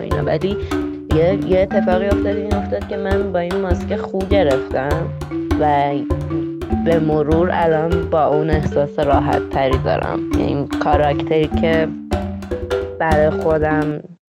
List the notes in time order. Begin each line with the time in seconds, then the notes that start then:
Already playing: G4 C#5 D5
0.11 D3 A4, djembe slap, djembe bass
0.22 djembe slap, djembe tone
0.41 djembe slap
0.51 G4, djembe slap, djembe tone
0.62 djembe bass
0.71 D4 F#4, djembe slap
0.81 djembe tone
1.11 D3, djembe slap, djembe bass
1.22 djembe slap, djembe tone
1.31 D4
1.42 djembe slap
1.52 djembe slap, djembe tone
1.62 djembe slap, djembe bass
1.71 A3
1.92 A4, djembe tone
2.11 D4 G4, djembe slap, djembe bass
2.22 djembe tone
2.32 A4, djembe slap
2.51 G3, djembe slap, djembe bass
2.81 djembe slap, djembe tone
2.92 A4
3.02 djembe slap
3.11 G4, djembe slap, djembe bass
3.21 djembe slap, djembe tone
3.51 G4, djembe slap
3.71 G3, djembe tone, djembe bass
3.80 djembe slap
3.91 A4
4.21 djembe slap, djembe tone
4.31 D4, djembe bass
4.51 G4, djembe slap
4.71 djembe tone
4.91 D3, djembe slap, djembe bass
5.21 djembe slap, djembe tone
5.31 E4
5.41 djembe slap
5.51 D4, djembe slap, djembe bass
5.61 djembe slap
5.91 D4
6.10 D3, djembe tone, djembe bass
6.21 djembe slap
6.30 E4
6.62 djembe slap, djembe tone
6.70 A3, djembe bass
6.91 D4, djembe slap
7.12 djembe tone
7.31 G3, djembe slap, djembe bass
7.62 djembe slap, djembe tone
7.71 A4
7.83 djembe slap
7.91 G4, djembe slap, djembe bass
8.03 djembe slap, djembe tone
8.32 G4
8.51 G3, djembe tone, djembe bass
8.63 djembe slap
8.72 A4
9.03 djembe slap, djembe tone
9.12 D4, djembe bass
9.31 G4, djembe slap
9.53 djembe tone
9.71 D3, djembe slap, djembe bass
10.03 djembe slap, djembe tone
10.12 E4
10.31 D4, djembe slap, djembe bass
10.43 djembe tone
10.64 djembe slap
10.71 D4, djembe slap
10.92 D3, djembe tone, djembe bass
11.03 djembe slap
11.12 E4
11.43 djembe slap, djembe tone
11.51 A3, djembe bass
11.63 djembe slap
11.71 D4, djembe slap
12.11 G3 D5, djembe slap, djembe bass
12.22 djembe slap, djembe tone
12.42 djembe slap
12.51 B4, djembe tone
12.62 djembe bass
12.70 G4 B4, djembe slap
12.81 djembe tone
13.10 G3, djembe slap, djembe bass
13.22 djembe tone
13.31 G4
13.41 djembe slap
13.50 djembe slap, djembe tone
13.62 djembe bass
13.71 D4
13.82 djembe slap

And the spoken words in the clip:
اینا. ولی یه, یه اتفاقی افتاد این افتاد که من با این ماسک خو گرفتم و به مرور الان با اون احساس راحت تری دارم. یعنی کاراکتری که برای خودم